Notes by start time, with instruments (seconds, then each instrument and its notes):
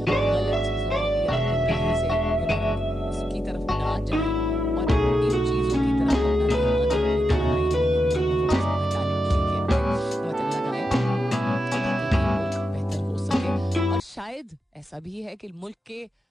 0.07 upright bass G#1, clean electric guitar E3 G#3 D4 F#4, tonewheel organ F#3 G#3 B3 D4, grand piano F#4 G#4 D5
0.13 electric slide guitar D5
0.53 electric slide guitar E5
0.91 electric slide guitar D5
1.28 upright bass E1, clean electric guitar G#3 D4 F#4
1.33 electric slide guitar E5
1.69 clean electric guitar E3 G#3 D4 F#4
1.73 electric slide guitar E5
2.10 clean electric guitar G#3 D4 F#4
2.49 upright bass F#1, clean electric guitar E3 G#3 D4 F#4
3.69 upright bass G#1, clean electric guitar G#3 D4 F#4
4.13 electric slide guitar E4
4.87 upright bass B1, clean electric guitar B2 A3 C#4, tonewheel organ C#3 A3 D#4 F#4, grand piano A3 D#4 C#6, kick, closed hi-hat
4.91 clean electric guitar D#4, electric slide guitar G#4
5.30 electric slide guitar F#4, closed hi-hat
5.70 snare, closed hi-hat
5.74 electric slide guitar C#4
6.08 upright bass C#2, clean electric guitar A3 C#4 D#4, closed hi-hat
6.13 electric slide guitar G#4, snare
6.49 clean electric guitar B2 A3 C#4 D#4, closed hi-hat
6.54 electric slide guitar B4
6.90 clean electric guitar A3 C#4 D#4, electric slide guitar G#4, closed hi-hat
7.29 upright bass D#2, clean electric guitar B2 A3 C#4 D#4, kick, closed hi-hat
7.34 electric slide guitar F#4
7.71 electric slide guitar B4, closed hi-hat
8.10 closed hi-hat
8.16 electric slide guitar F#4
8.49 upright bass F#2, clean electric guitar A3 C#4 D#4, harmonica G4 B4 D5, closed hi-hat
8.53 snare
8.91 closed hi-hat
9.30 kick, closed hi-hat
9.68 clean electric guitar A2 G3 B3 C#4, upright bass A2, tonewheel organ B3 C#4 E4 G4, grand piano G4 B4 C#5, kick, closed hi-hat
10.11 closed hi-hat
10.33 harmonica A4
10.51 closed hi-hat
10.73 harmonica G4
10.91 upright bass B2, clean electric guitar G3 B3 C#4, snare, closed hi-hat
11.31 clean electric guitar A2 G3 B3 C#4, harmonica E4, closed hi-hat
11.72 clean electric guitar G3 B3 C#4, snare, closed hi-hat
12.12 upright bass G2, clean electric guitar A2 G3 B3 C#4, kick, closed hi-hat
12.52 closed hi-hat
12.92 closed hi-hat
13.31 upright bass F#2, clean electric guitar G3 B3 C#4, snare, closed hi-hat
13.71 closed hi-hat
13.76 electric slide guitar E4